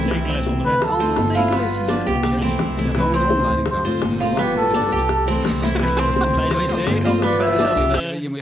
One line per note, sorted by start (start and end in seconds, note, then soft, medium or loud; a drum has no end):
0.00 0.58 C2 medium
0.00 0.11 A3 medium
0.00 0.10 C4 medium
0.00 0.10 E4 medium
0.00 0.28 E4 medium
0.10 0.81 C3 medium
0.10 0.81 E3 medium
0.10 0.80 A3 medium
0.10 0.80 C4 medium
0.10 0.81 E4 medium
0.10 high bongo medium
0.29 0.64 C4 medium
0.29 high conga soft
0.46 high bongo medium
0.46 high conga medium
0.64 1.14 D2 medium
0.64 0.86 B4 loud
0.81 1.36 A4 medium
0.81 muted steel-string acoustic guitar stroke medium
0.81 high bongo medium
0.81 high conga soft
0.81 low conga medium
0.99 1.17 A3 medium
0.99 1.17 C4 medium
0.99 1.17 F4 medium
0.99 1.35 C5 medium
0.99 high conga soft
1.16 2.01 G1 medium
1.16 1.35 D3 soft
1.16 1.35 A3 medium
1.16 1.35 C4 medium
1.16 1.34 F4 medium
1.16 high bongo medium
1.16 low bongo medium
1.16 high conga medium
1.35 1.53 A3 medium
1.35 1.53 C4 medium
1.35 1.58 E4 medium
1.35 1.53 F4 medium
1.35 high conga medium
1.52 2.24 G3 medium
1.52 1.87 B3 medium
1.52 2.25 B3 medium
1.52 2.25 F4 medium
1.52 high bongo medium
1.52 high conga soft
1.56 2.08 F4 medium
1.71 high conga soft
1.88 2.06 D4 medium
1.88 high bongo medium
1.88 high conga loud
2.06 2.56 C2 medium
2.06 2.41 G4 medium
2.06 high bongo soft
2.06 high conga medium
2.23 muted steel-string acoustic guitar stroke medium
2.23 high bongo medium
2.23 high conga medium
2.41 2.59 E3 soft
2.41 2.59 A3 medium
2.41 2.77 C4 medium
2.41 2.60 C4 medium
2.41 2.59 E4 medium
2.41 high bongo soft
2.59 3.43 C2 medium
2.59 2.77 E3 soft
2.59 2.77 A3 soft
2.59 2.77 C4 medium
2.59 2.76 E4 medium
2.59 high bongo medium
2.59 low bongo medium
2.59 low conga medium
2.77 2.95 E3 medium
2.77 2.95 A3 medium
2.77 2.95 C4 medium
2.77 2.95 E4 medium
2.77 3.13 E4 medium
2.77 high bongo soft
2.77 low conga medium
2.95 3.66 C3 medium
2.95 3.66 E3 medium
2.95 3.66 A3 medium
2.95 3.66 C4 medium
2.95 3.67 E4 medium
2.95 high bongo medium
2.95 high conga soft
2.99 3.14 B4 medium
3.14 3.48 C4 medium
3.14 3.64 C5 medium
3.14 high conga soft
3.30 high bongo medium
3.30 high conga medium
3.49 3.99 D2 loud
3.66 muted steel-string acoustic guitar stroke medium
3.66 high bongo medium
3.66 high conga soft
3.66 low conga medium
3.71 3.86 C5 medium
3.85 4.03 A3 medium
3.85 4.03 C4 medium
3.85 4.02 F4 medium
3.85 4.19 C5 medium
3.85 high conga soft
4.02 4.86 G1 medium
4.02 4.20 D3 soft
4.02 4.20 A3 medium
4.02 4.20 C4 medium
4.02 4.19 F4 medium
4.02 high bongo medium
4.02 low bongo medium
4.02 high conga medium
4.20 4.37 A3 medium
4.20 4.38 C4 medium
4.20 4.38 F4 medium
4.20 high conga medium
4.37 5.08 G3 medium
4.37 4.73 B3 medium
4.37 5.09 B3 medium
4.37 5.10 F4 medium
4.37 4.56 G4 medium
4.37 high bongo medium
4.37 high conga soft
4.56 5.06 A4 medium
4.56 high conga soft
4.73 4.91 D4 medium
4.73 high bongo soft
4.73 high conga medium
4.91 5.41 C2 medium
4.91 5.26 G4 medium
4.91 high bongo soft
4.91 high conga soft
5.09 5.27 A4 medium
5.09 muted steel-string acoustic guitar stroke medium
5.09 high bongo medium
5.09 high conga soft
5.26 5.44 E3 medium
5.26 5.44 A3 medium
5.26 5.45 C4 medium
5.26 5.62 C4 medium
5.26 5.44 E4 medium
5.26 high bongo soft
5.26 high conga soft
5.44 6.28 C2 medium
5.44 5.62 E3 soft
5.44 5.62 A3 medium
5.44 5.62 C4 soft
5.44 5.61 E4 medium
5.44 high bongo medium
5.44 low bongo medium
5.44 high conga medium
5.62 5.78 E3 medium
5.62 5.79 A3 medium
5.62 5.80 C4 medium
5.62 5.80 E4 medium
5.62 5.98 E4 medium
5.62 high bongo soft
5.62 high conga medium
5.78 6.50 C3 medium
5.78 6.50 E3 medium
5.78 6.50 A3 medium
5.78 6.51 C4 medium
5.78 6.52 E4 medium
5.78 6.01 B4 medium
5.78 high bongo medium
5.78 high conga soft
5.99 6.33 C4 medium
5.99 6.52 C5 medium
5.99 high conga soft
6.16 high bongo medium
6.16 high conga medium
6.33 6.83 D2 medium
6.51 6.69 C5 medium
6.51 muted steel-string acoustic guitar stroke medium
6.51 high bongo medium
6.51 high conga soft
6.51 low conga medium
6.68 6.86 A3 medium
6.68 6.86 C4 medium
6.68 6.86 F4 medium
6.68 7.04 C5 medium
6.68 high conga soft
6.68 low conga medium
6.86 7.71 G1 medium
6.86 7.04 D3 medium
6.86 7.04 A3 soft
6.86 7.04 C4 medium
6.86 7.03 F4 soft
6.86 high bongo medium
6.86 low bongo medium
6.86 high conga medium
7.04 7.21 A3 medium
7.04 7.22 C4 medium
7.04 7.22 F4 medium
7.04 7.23 F4 medium
7.04 high conga medium
7.22 7.93 G3 medium
7.22 7.58 B3 medium
7.22 7.94 B3 medium
7.22 7.95 F4 medium
7.22 7.43 D5 medium
7.22 high bongo medium
7.22 high conga soft
7.41 7.95 E5 medium
7.41 high conga soft
7.59 7.76 D4 medium
7.59 high bongo medium
7.59 high conga loud
7.75 8.00 C2 medium
7.75 8.00 G4 medium
7.75 high bongo soft
7.75 high conga soft
7.94 8.00 E5 medium
7.94 muted steel-string acoustic guitar stroke medium
7.94 high bongo medium
7.94 high conga soft